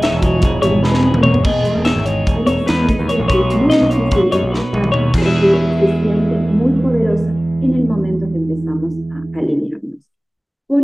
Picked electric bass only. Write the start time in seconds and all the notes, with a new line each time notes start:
Already playing: E1
0.12 E1
0.43 E1
0.62 G#1
0.83 E1
1.14 E1
1.45 E1
1.76 E1
1.96 G#1
2.27 E1
2.48 E1
2.69 E2
2.99 D#2
3.20 A#1
3.30 B1
3.61 A#1
3.82 B1
4.12 A#1
4.33 F#2
4.43 B1
4.73 B1
4.94 D#2
5.14 E2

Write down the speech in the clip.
como conectándonos con una esencia que es muy difícil de explicar, pero que se siente muy poderosa en el momento que empezamos a alinearnos. Por